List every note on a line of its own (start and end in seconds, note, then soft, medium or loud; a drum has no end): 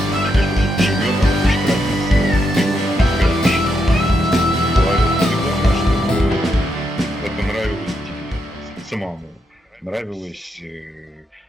0.00 0.99 G2 medium
0.00 0.99 D3 medium
0.00 1.00 G3 loud
0.00 0.99 B3 loud
0.00 0.26 D4 medium
0.00 0.97 D4 medium
0.00 0.26 G4 medium
0.00 0.26 B4 medium
0.00 0.13 D5 medium
0.00 0.26 D5 medium
0.11 0.30 G1 medium
0.11 0.24 E5 medium
0.11 open hi-hat medium
0.25 0.36 G5 medium
0.34 0.72 G1 medium
0.34 0.69 D4 medium
0.34 0.70 G4 medium
0.34 0.70 B4 medium
0.34 0.69 D5 medium
0.34 0.58 G5 medium
0.34 kick loud
0.34 open hi-hat medium
0.56 1.03 G5 loud
0.56 kick medium
0.56 open hi-hat medium
0.78 0.97 G1 loud
0.78 1.14 D4 medium
0.78 1.14 G4 medium
0.78 1.14 B4 medium
0.78 1.14 D5 medium
0.78 snare loud
0.78 open hi-hat medium
0.78 tambourine medium
0.98 1.18 G1 loud
0.98 1.20 G2 medium
0.98 1.21 D3 medium
0.98 1.22 G3 medium
0.98 1.24 B3 medium
0.98 1.20 D4 medium
0.98 snare soft
0.98 open hi-hat medium
1.03 1.25 A5 loud
1.21 1.41 G1 loud
1.21 2.75 G2 medium
1.21 2.75 D3 loud
1.21 2.77 G3 loud
1.21 2.76 B3 loud
1.21 1.58 D4 loud
1.21 2.74 D4 medium
1.21 1.58 G4 medium
1.21 1.58 B4 loud
1.21 1.58 D5 loud
1.21 kick loud
1.21 open hi-hat medium
1.25 1.47 G5 loud
1.44 1.63 G1 loud
1.44 2.32 B5 loud
1.44 kick medium
1.44 open hi-hat medium
1.66 1.85 B1 loud
1.66 2.02 D4 medium
1.66 2.02 G4 medium
1.66 2.02 B4 medium
1.66 2.02 D5 medium
1.66 snare loud
1.66 open hi-hat medium
1.66 tambourine loud
1.88 2.07 G1 medium
1.88 open hi-hat medium
2.11 2.29 G1 loud
2.11 2.46 D4 loud
2.11 2.47 G4 medium
2.11 2.46 B4 medium
2.11 2.47 D5 medium
2.11 kick loud
2.11 open hi-hat medium
2.32 2.52 G1 medium
2.32 2.73 A5 loud
2.32 kick medium
2.32 open hi-hat medium
2.54 2.92 G2 loud
2.54 2.90 D4 medium
2.54 2.90 G4 medium
2.54 2.91 B4 medium
2.54 2.90 D5 loud
2.54 snare loud
2.54 open hi-hat medium
2.54 tambourine medium
2.75 2.98 G2 medium
2.75 2.97 D3 medium
2.75 2.98 G3 medium
2.75 2.99 B3 medium
2.75 2.97 D4 loud
2.75 open hi-hat medium
2.80 snare soft
2.97 3.18 E1 loud
2.97 4.51 E3 medium
2.97 4.52 G3 loud
2.97 4.52 B3 loud
2.97 3.34 E4 loud
2.97 4.50 E4 loud
2.97 3.34 G4 medium
2.97 3.34 B4 medium
2.97 3.34 E5 loud
2.97 3.22 G5 loud
2.97 kick loud
2.97 open hi-hat medium
3.21 3.40 E2 loud
3.21 3.44 D5 loud
3.21 kick medium
3.21 open hi-hat medium
3.43 3.61 E1 loud
3.43 3.78 E4 medium
3.43 3.78 G4 medium
3.43 3.78 B4 medium
3.43 3.78 E5 medium
3.43 3.66 E5 loud
3.43 snare loud
3.43 open hi-hat loud
3.43 tambourine loud
3.65 3.83 E1 medium
3.65 3.88 D5 loud
3.65 open hi-hat medium
3.87 4.24 E1 loud
3.87 4.22 E4 medium
3.87 4.22 G4 medium
3.87 4.22 B4 medium
3.87 4.22 E5 medium
3.87 5.29 E5 medium
3.87 kick loud
3.87 open hi-hat medium
4.10 kick medium
4.10 open hi-hat medium
4.22 snare soft
4.31 4.49 E1 loud
4.31 4.66 E4 medium
4.31 4.66 G4 medium
4.31 4.66 B4 medium
4.31 4.66 E5 medium
4.31 snare loud
4.31 open hi-hat medium
4.31 tambourine medium
4.52 4.72 E1 loud
4.52 4.73 E3 medium
4.52 4.74 G3 medium
4.52 4.74 B3 medium
4.52 4.73 E4 medium
4.52 open hi-hat medium
4.74 4.94 E1 loud
4.74 6.28 E3 medium
4.74 6.29 G3 loud
4.74 6.30 B3 loud
4.74 5.10 E4 loud
4.74 6.29 E4 loud
4.74 5.11 G4 loud
4.74 5.11 B4 loud
4.74 5.11 F#5 loud
4.74 kick loud
4.74 open hi-hat medium
4.98 5.16 E1 loud
4.98 kick medium
4.98 open hi-hat medium
5.19 5.38 A1 loud
5.19 5.55 E4 medium
5.19 5.55 G4 medium
5.19 5.55 B4 medium
5.19 5.55 E5 loud
5.19 snare loud
5.19 open hi-hat medium
5.19 tambourine loud
5.29 6.05 D5 medium
5.42 5.61 E1 medium
5.42 open hi-hat medium
5.64 5.83 E1 medium
5.64 5.99 E4 medium
5.64 6.00 G4 medium
5.64 5.99 B4 medium
5.64 5.99 E5 loud
5.64 kick loud
5.64 open hi-hat medium
5.87 6.05 E1 medium
5.87 kick medium
5.87 open hi-hat medium
6.08 6.46 E2 loud
6.08 6.44 E4 medium
6.08 6.44 G4 medium
6.08 6.44 B4 medium
6.08 6.44 E5 loud
6.08 high tom medium
6.08 tambourine medium
6.20 kick medium
6.30 6.51 E3 medium
6.30 6.52 G3 medium
6.30 6.52 B3 medium
6.30 6.51 E4 medium
6.30 mid tom loud
6.44 snare medium
6.52 6.85 D2 medium
6.52 6.96 D3 medium
6.52 6.77 F#3 medium
6.52 6.76 A3 medium
6.52 6.74 D4 loud
6.52 kick loud
6.52 open hi-hat soft
6.74 6.97 F#3 medium
6.74 6.98 A3 medium
6.74 6.99 D4 medium
6.96 7.14 D2 medium
6.96 7.21 D3 medium
6.96 7.20 F#3 medium
6.96 7.19 A3 medium
6.96 7.18 D4 medium
6.96 snare loud
6.96 open hi-hat medium
7.11 snare soft
7.19 7.36 D2 medium
7.19 7.40 D3 medium
7.19 7.42 F#3 medium
7.19 7.42 A3 medium
7.19 7.44 D4 medium
7.41 7.58 D2 medium
7.41 7.85 D3 medium
7.41 7.66 F#3 medium
7.41 7.65 A3 medium
7.41 7.63 D4 medium
7.41 kick medium
7.41 open hi-hat soft
7.63 7.80 A2 medium
7.63 7.86 F#3 medium
7.63 7.87 A3 medium
7.63 7.88 D4 medium
7.63 kick medium
7.86 8.03 D2 medium
7.86 8.11 D3 medium
7.86 8.10 F#3 medium
7.86 8.09 A3 medium
7.86 8.08 D4 medium
7.86 snare loud
7.86 open hi-hat soft
8.08 8.26 D2 medium
8.08 8.29 D3 medium
8.08 8.30 F#3 medium
8.08 8.31 A3 medium
8.08 8.32 D4 medium
8.30 8.47 D2 medium
8.30 8.73 D3 medium
8.30 8.54 F#3 medium
8.30 8.53 A3 medium
8.30 8.51 D4 medium
8.30 kick loud
8.30 open hi-hat soft
8.52 8.70 D2 medium
8.52 8.74 F#3 medium
8.52 8.75 A3 medium
8.52 8.76 D4 medium
8.74 9.09 D2 medium
8.74 8.98 D3 medium
8.74 8.97 F#3 medium
8.74 8.96 A3 medium
8.74 8.95 D4 medium
8.74 snare loud
8.74 open hi-hat soft
8.96 9.18 D3 medium
8.96 9.19 F#3 medium
8.96 9.20 A3 medium
8.96 9.21 D4 medium
9.19 9.37 D2 medium
9.19 9.63 D3 medium
9.19 9.43 F#3 medium
9.19 9.42 A3 medium
9.19 9.40 D4 medium
9.19 kick medium
9.32 kick soft
9.41 9.59 D2 medium
9.41 9.64 F#3 medium
9.41 9.65 A3 medium
9.41 9.66 D4 medium
9.55 kick medium
9.64 9.82 D2 medium
9.64 9.88 D3 medium
9.64 9.87 F#3 medium
9.64 9.86 A3 medium
9.64 9.85 D4 medium
9.64 kick medium
9.86 10.05 D2 medium
9.86 10.10 D3 medium
9.86 10.09 F#3 medium
9.86 10.09 A3 medium
9.86 10.08 D4 medium
9.86 kick medium
10.01 snare medium